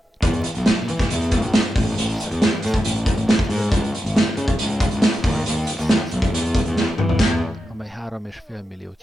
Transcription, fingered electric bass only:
0.22 0.39 E2 medium
0.57 0.73 B1 medium
0.90 0.98 E3 medium
1.11 1.43 E2 medium
1.43 1.60 A#1 medium
1.76 1.93 A1 medium
1.98 2.15 A1 medium
2.32 2.48 E2 medium
2.65 2.73 A2 medium
2.86 3.10 A1 medium
3.18 3.34 A1 medium
3.49 3.66 G#2 medium
3.72 3.89 C#2 medium
4.04 4.21 G#1 medium
4.38 4.46 C#3 medium
4.60 4.85 C#2 medium
4.93 5.09 C#2 medium
5.25 5.41 D#2 medium
5.48 5.64 D#2 medium
5.79 5.96 D#2 medium
6.12 6.20 B1 medium
6.32 6.57 E2 medium
6.66 6.82 E2 medium
7.00 7.16 E3 medium
7.20 7.40 E2 medium

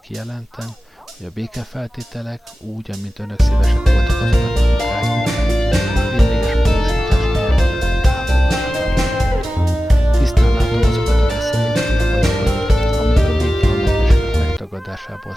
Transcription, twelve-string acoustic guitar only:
3.40 3.61 D4 medium
3.64 3.85 F4 medium
3.87 4.08 F4 medium
4.11 4.31 F4 medium
4.34 4.54 F4 medium
4.56 4.77 D4 medium
4.79 5.01 D4 medium
5.02 5.44 D4 medium
5.49 5.70 F4 medium
5.72 5.94 D4 medium
5.96 6.17 C4 medium
6.19 6.40 D4 medium
6.43 6.64 D4 medium
6.66 6.87 D#4 medium
6.89 7.10 F4 medium
7.13 7.33 F4 medium
7.36 7.56 D#4 medium
7.58 7.79 F4 medium
7.82 8.03 F4 medium
8.06 8.26 C4 medium
8.29 8.50 D4 medium
8.52 8.73 C4 medium
8.75 8.96 D#4 medium
8.98 9.40 C4 medium
9.45 9.87 D#4 medium
9.91 10.12 D4 medium
10.14 10.35 F4 medium
10.37 10.58 F4 medium
10.60 10.82 F4 medium
10.84 11.05 F4 medium
11.08 11.29 D4 medium
11.31 11.52 D4 medium
11.54 11.96 D4 medium
12.00 12.21 F4 medium
12.23 12.45 D4 medium
12.46 12.68 C4 medium
12.70 12.91 D4 medium
12.93 13.14 D4 medium
13.16 13.37 D#4 medium
13.40 13.61 F4 medium
13.63 13.84 F4 medium
13.87 14.08 D#4 medium
14.10 14.31 F4 medium
14.34 14.55 F4 medium

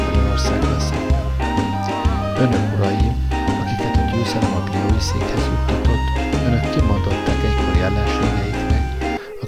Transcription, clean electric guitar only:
0.00 0.24 F3 medium
0.00 0.24 C4 medium
0.00 0.24 D#4 medium
0.00 0.23 G#4 medium
0.45 0.71 F3 medium
0.45 0.71 C4 medium
0.45 0.71 D#4 medium
0.45 0.71 G#4 medium
0.92 1.10 F3 medium
0.92 1.10 C4 medium
0.92 1.09 D#4 medium
0.92 1.09 G#4 medium
1.40 1.67 C3 medium
1.40 1.67 A#3 medium
1.40 1.66 D#4 medium
1.40 1.66 G4 medium
1.88 2.14 C3 medium
1.88 2.14 A#3 medium
1.88 2.14 D#4 medium
1.88 2.14 G4 medium
2.35 2.62 C3 medium
2.35 2.62 A#3 medium
2.35 2.61 D#4 medium
2.35 2.61 G4 medium
2.83 3.10 C3 medium
2.83 3.09 A#3 medium
2.83 3.09 D#4 medium
2.83 3.09 G4 medium
3.31 3.57 C3 medium
3.31 3.57 A#3 medium
3.31 3.57 D#4 medium
3.31 3.57 G4 medium
3.79 4.05 C3 medium
3.79 4.05 A#3 medium
3.79 4.04 D#4 medium
3.79 4.04 G4 medium
4.26 4.52 C3 medium
4.26 4.52 A#3 medium
4.26 4.52 D#4 medium
4.26 4.51 G4 medium
4.74 4.90 C3 medium
4.74 4.90 A#3 medium
4.74 4.90 D#4 medium
4.74 4.90 G4 medium
5.21 5.47 F3 medium
5.21 5.47 C4 medium
5.21 5.47 D#4 medium
5.21 5.47 G#4 medium
5.68 5.94 F3 medium
5.68 5.94 C4 medium
5.68 5.94 D#4 medium
5.68 5.94 G#4 medium
6.16 6.42 F3 medium
6.16 6.42 C4 medium
6.16 6.42 D#4 medium
6.16 6.41 G#4 medium
6.63 6.89 F3 medium
6.63 6.89 C4 medium
6.63 6.89 D#4 medium
6.63 6.89 G#4 medium
7.10 7.37 F3 medium
7.10 7.37 C4 medium
7.10 7.37 D#4 medium
7.10 7.36 G#4 medium
7.57 7.84 F3 medium
7.57 7.84 C4 medium
7.57 7.84 D#4 medium
7.57 7.83 G#4 medium
8.05 8.32 F3 medium
8.05 8.32 C4 medium
8.05 8.32 D#4 medium
8.05 8.31 G#4 medium
8.53 8.71 F3 medium
8.53 8.70 C4 medium
8.53 8.70 D#4 medium
8.53 8.70 G#4 medium
9.01 9.17 C3 medium
9.01 9.17 A#3 medium
9.01 9.17 D#4 medium
9.01 9.17 G4 medium

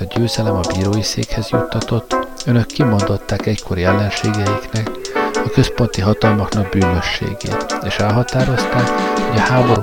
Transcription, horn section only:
0.46 0.56 B3 medium
0.46 0.56 C4 medium
0.46 0.56 E4 medium
0.46 0.56 F#4 medium
0.46 0.56 B4 medium
0.64 0.70 B3 medium
0.64 0.70 C4 medium
0.64 0.70 E4 medium
0.64 0.70 F#4 medium
0.64 0.70 B4 medium
1.52 1.62 B3 medium
1.52 1.62 C4 medium
1.52 1.62 E4 medium
1.52 1.62 F#4 medium
1.52 1.62 B4 medium
2.11 2.21 C4 medium
2.11 2.21 E4 medium
2.11 2.21 F#4 medium
2.11 2.21 C5 medium
2.80 2.91 B3 medium
2.80 2.91 C4 medium
2.80 2.91 E4 medium
2.80 2.91 F#4 medium
2.80 2.91 B4 medium
2.99 3.05 B3 medium
2.99 3.05 C4 medium
2.99 3.05 E4 medium
2.99 3.05 F#4 medium
2.99 3.05 B4 medium
3.87 3.97 B3 medium
3.87 3.97 C4 medium
3.87 3.97 E4 medium
3.87 3.97 F#4 medium
3.87 3.97 B4 medium
4.46 4.56 C4 medium
4.46 4.56 E4 medium
4.46 4.56 F#4 medium
4.46 4.56 C5 medium
5.16 5.26 A3 medium
5.16 5.26 B3 medium
5.16 5.26 D4 medium
5.16 5.26 F#4 medium
5.16 5.26 A4 medium
5.34 5.41 A3 medium
5.34 5.41 B3 medium
5.34 5.41 D4 medium
5.34 5.41 F#4 medium
5.34 5.41 A4 medium
6.23 6.32 A3 medium
6.23 6.32 B3 medium
6.23 6.32 D4 medium
6.23 6.32 F#4 medium
6.23 6.32 A4 medium
6.81 6.91 B3 medium
6.81 6.91 D4 medium
6.81 6.91 F#4 medium
6.81 6.91 B4 medium
7.51 7.61 A3 medium
7.51 7.61 B3 medium
7.51 7.61 D4 medium
7.51 7.61 F#4 medium
7.51 7.61 A4 medium
7.69 7.76 A3 medium
7.69 7.76 B3 medium
7.69 7.76 D4 medium
7.69 7.76 F#4 medium
7.69 7.76 A4 medium
8.57 8.66 A3 medium
8.57 8.66 B3 medium
8.57 8.66 D4 medium
8.57 8.66 F#4 medium
8.57 8.66 A4 loud
8.68 9.56 A3 medium
8.68 9.56 B3 medium
8.68 9.56 D4 medium
8.68 9.56 F#4 medium
8.68 9.56 A4 loud

